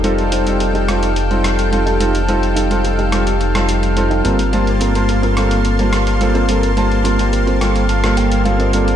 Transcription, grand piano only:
X:1
M:4/4
L:1/16
Q:1/4=107
K:Gm
V:1 name="Grand piano"
[G,CEFA]3 [G,CEFA]3 [G,CEFA] z2 [G,CEFA]3 [G,CEFA]2 [G,CEFA] z | [G,CEFA]3 [G,CEFA]3 [G,CEFA] z2 [G,CEFA]3 [G,CEFA]2 [G,B,CFA] z | [G,B,CFa]3 [G,B,CFa]3 [G,B,CFA] z2 [G,B,CFa]3 [G,B,CFA]2 [G,B,CFA] z | [G,B,CFa]3 [G,B,CFa]3 [G,B,CFA] z2 [G,B,CFA]3 [G,B,CFA]2 [G,B,CFA] z |]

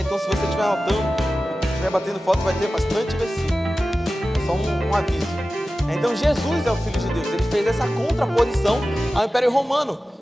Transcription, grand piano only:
X:1
M:4/4
L:1/8
Q:"Swing 16ths" 1/4=104
K:F
V:1 name="Grand piano"
z [F,CDEA] z [F,CDEA] [G,CDEB] z3 | [G,CEFA]6- [G,CEFA] [F,CDEG]- | [F,CDEG]6 [F,A,D_EG]2 | [F,B,CDA]6 [F,_C_D_E_A]2 |]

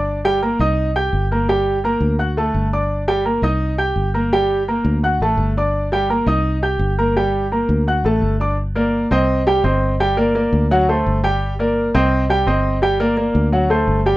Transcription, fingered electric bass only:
X:1
M:4/4
L:1/8
Q:1/4=169
K:Gm
V:1 name="Fingered electric bass" clef=bass
G,,,3 C,,3 G,,,2- | G,,,3 D,,3 G,,,2- | G,,,3 C,,3 G,,,2- | G,,,3 D,,2 A,,, G,,,2- |
G,,,3 C,,3 G,,,2- | G,,,3 D,,2 A,,, G,,,2- | G,,,3 C,,3 G,,,2- | G,,,3 D,,3 G,,,2- |
G,,,3 C,,3 G,,,2- | G,,,3 D,,3 G,,,2 |]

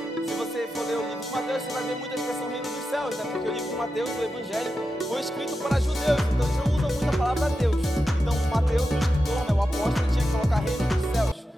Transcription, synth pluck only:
X:1
M:4/4
L:1/16
Q:"Swing 16ths" 1/4=127
K:Bm
V:1 name="Synth pluck"
z E3 z12 | z8 z2 B z F F z2 | z6 z A A z F3 z3 | z8 z2 B z F F E z |
z E3 z12 | z8 z2 B z F F z2 |]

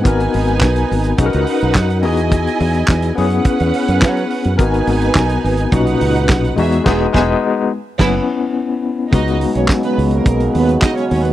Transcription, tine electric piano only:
X:1
M:4/4
L:1/8
Q:1/4=106
K:C#dor
V:1 name="Tine electric piano"
[B,DFA]4 [CDFGA]3 [B,DFG]- | [B,DFG]3 [B,CEG]4- [B,CEG] | [B,DFA]4 [A,,CDF]3 [G,B,DF] | [G,B,D] [G,B,D] z2 [B,CE] z3 |
[G,B,DF]8 |]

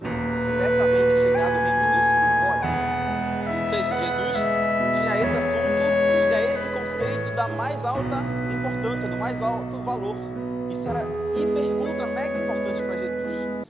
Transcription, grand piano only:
X:1
M:3/4
L:1/8
Q:1/4=67
K:E
V:1 name="Grand piano" clef=bass
[D,,,D,,] A, F B A, D, | [E,,,E,,] G, E B G, B,, | [E,,,E,,] G, E B A,, [EG] | [B,,,B,,] F, D F F, B, |
E,, [G,B,E]2 [G,B,E]2 [G,B,E] |]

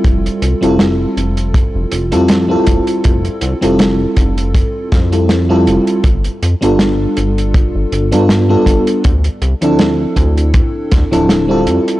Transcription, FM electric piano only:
X:1
M:4/4
L:1/16
Q:"Swing 16ths" 1/4=80
K:Flyd
V:1 name="FM electric piano"
[G,CEFA]3 [G,CEFA]8 [G,CEFA]2 [G,CEFA]3- | [G,CEFA]3 [G,CEFA]8 [G,CEFA]2 [G,CEFA]3 | z3 [G,B,DFA]8 [G,B,DFA]2 [G,B,DFA]3 | z3 [F,CDEA]8 [F,CDEA]2 [G,CEFA]3 |]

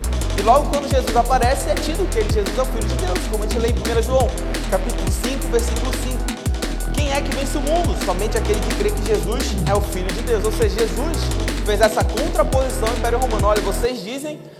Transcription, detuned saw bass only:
X:1
M:4/4
L:1/8
Q:1/4=173
K:Em
V:1 name="Detuned saw bass" clef=bass
B,,, F,,,3 z4 | E,,,4- E,,, E,,,3 | B,,, F,,,3 z4 | E,,,4- E,,, E,,,3 |
B,,, F,,,3 z4 | E,,,4- E,,, E,,,3 | B,,, F,,,3 z4 | E,,,4- E,,, E,,,3 |
B,,, F,,,3 z4 | E,,,4- E,,, E,,,3 |]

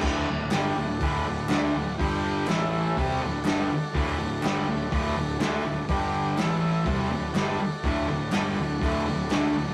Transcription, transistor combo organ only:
X:1
M:4/4
L:1/8
Q:1/4=123
K:Dmix
V:1 name="Transistor combo organ"
[Adf]8 | [Gdg]2 [EAe]2 [FAd]4- | [FAd]8 | [DGd]2 [EAe]2 [FAd]4- |
[FAd]8 |]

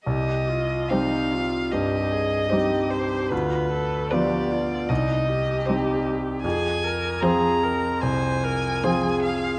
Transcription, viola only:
X:1
M:4/4
L:1/8
Q:1/4=75
K:Cm
V:1 name="Viola"
G F E F G A G2 | F =A G F E G3 | A B A B c B A2 |]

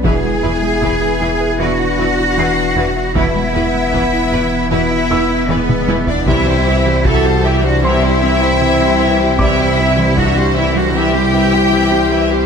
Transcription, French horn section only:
X:1
M:4/4
L:1/16
Q:1/4=77
K:Em
V:1 name="French horn section"
E8 D8 | B,8 B,4 ^G,3 B, | C4 F2 E D C8 | C4 D2 C D E8 |]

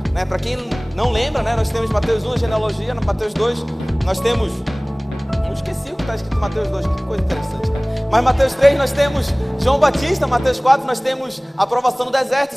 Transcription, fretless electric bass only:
X:1
M:4/4
L:1/16
Q:"Swing 16ths" 1/4=91
K:Alyd
V:1 name="Fretless electric bass" clef=bass
F,,,3 z E,,,4 F,,,4 =G,,,2 ^G,,,2- | G,,,3 z D,,4 B,,,4 C,,4 | F,,,3 z A,,,4 B,,,4 G,,,2 A,,,2- | A,,,3 z C,,4 B,,,4 C,,4 |]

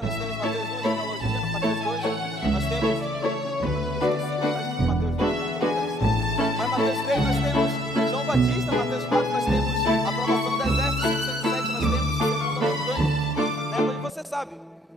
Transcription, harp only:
X:1
M:3/4
L:1/8
Q:1/4=152
K:A
V:1 name="Harp"
A,, C A e A C | A,, E, A e A C | C, C A e A C | D, B, A f A B, |
E, D G f G D | A,, C A e A C | C, A, A e A A, | B,, B, G d G B, |
C, A, A e A A, | C, C A e A A, | D, A, A =f A A, | D, D A =f A A, |]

